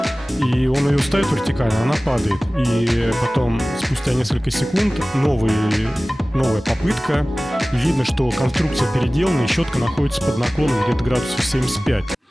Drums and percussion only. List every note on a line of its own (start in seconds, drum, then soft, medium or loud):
0.05 kick loud
0.05 clap loud
0.19 tambourine soft
0.28 open hi-hat loud
0.28 tambourine medium
0.42 tambourine soft
0.42 high woodblock medium
0.53 kick loud
0.53 tambourine soft
0.67 tambourine soft
0.76 clap medium
0.76 open hi-hat loud
0.76 tambourine medium
0.90 kick medium
0.90 tambourine soft
1.00 kick loud
1.00 clap loud
1.23 open hi-hat loud
1.23 tambourine loud
1.23 high woodblock medium
1.37 tambourine soft
1.46 kick loud
1.46 tambourine soft
1.61 tambourine soft
1.70 open hi-hat loud
1.70 tambourine loud
1.84 tambourine soft
1.94 kick loud
1.94 clap loud
2.06 tambourine soft
2.18 open hi-hat loud
2.18 tambourine medium
2.30 tambourine soft
2.30 high woodblock medium
2.41 kick loud
2.41 tambourine soft
2.64 open hi-hat loud
2.64 tambourine loud
2.79 tambourine soft
2.88 kick loud
2.88 clap loud
3.12 open hi-hat loud
3.12 tambourine medium
3.25 tambourine soft
3.25 high woodblock medium
3.35 kick loud
3.35 tambourine medium
3.49 tambourine soft
3.59 open hi-hat medium
3.59 tambourine medium
3.72 tambourine soft
3.83 kick loud
3.83 clap loud
3.83 tambourine soft
3.96 tambourine soft
4.06 open hi-hat loud
4.06 tambourine medium
4.20 tambourine soft
4.30 kick loud
4.30 tambourine soft
4.54 clap medium
4.54 open hi-hat loud
4.54 tambourine medium
4.68 tambourine soft
4.78 kick loud
4.78 clap loud
5.01 open hi-hat loud
5.01 tambourine loud
5.01 high woodblock medium
5.14 tambourine soft
5.25 kick loud
5.25 tambourine medium
5.39 tambourine soft
5.48 open hi-hat medium
5.48 tambourine medium
5.62 tambourine soft
5.72 kick loud
5.72 clap loud
5.86 tambourine soft
5.96 open hi-hat loud
5.96 tambourine medium
6.08 tambourine soft
6.08 high woodblock medium
6.20 kick loud
6.20 tambourine soft
6.43 open hi-hat loud
6.43 tambourine loud
6.56 tambourine soft
6.67 kick loud
6.67 clap loud
6.90 open hi-hat loud
6.90 tambourine medium
7.04 tambourine soft
7.04 high woodblock medium
7.14 kick loud
7.14 tambourine soft
7.28 tambourine soft
7.37 open hi-hat medium
7.37 tambourine medium
7.51 tambourine soft
7.61 kick loud
7.61 clap loud
7.74 tambourine soft
7.85 open hi-hat loud
7.85 tambourine medium
7.98 tambourine soft
8.08 kick loud
8.08 tambourine soft
8.22 tambourine soft
8.32 clap medium
8.32 open hi-hat loud
8.32 tambourine loud
8.45 kick medium
8.45 tambourine soft
8.56 kick loud
8.56 clap loud
8.56 tambourine medium
8.70 tambourine soft
8.79 open hi-hat loud
8.79 tambourine medium
8.79 high woodblock medium
8.93 tambourine soft
9.03 kick loud
9.03 tambourine medium
9.16 tambourine soft
9.26 open hi-hat loud
9.26 tambourine medium
9.40 tambourine soft
9.50 kick loud
9.50 clap loud
9.64 tambourine soft
9.73 open hi-hat loud
9.73 tambourine medium
9.87 tambourine soft
9.87 high woodblock medium
9.97 kick loud
9.97 tambourine medium
10.21 open hi-hat loud
10.21 tambourine medium
10.34 tambourine soft
10.44 kick loud
10.44 clap loud
10.68 open hi-hat loud
10.68 tambourine medium
10.81 tambourine soft
10.81 high woodblock medium
10.91 kick loud
10.91 tambourine medium
11.06 tambourine soft
11.15 open hi-hat loud
11.15 tambourine loud
11.29 tambourine soft
11.39 kick loud
11.39 clap loud
11.53 tambourine soft
11.62 open hi-hat loud
11.62 tambourine medium
11.76 tambourine soft
11.86 kick loud
11.86 tambourine medium
12.10 clap medium
12.10 open hi-hat loud
12.10 tambourine loud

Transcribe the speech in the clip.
И он ее ставит вертикально, она падает. И потом, спустя несколько секунд, новый новая попытка, и видно, что конструкция переделана, и щетка находится под наклоном где-то градусов 75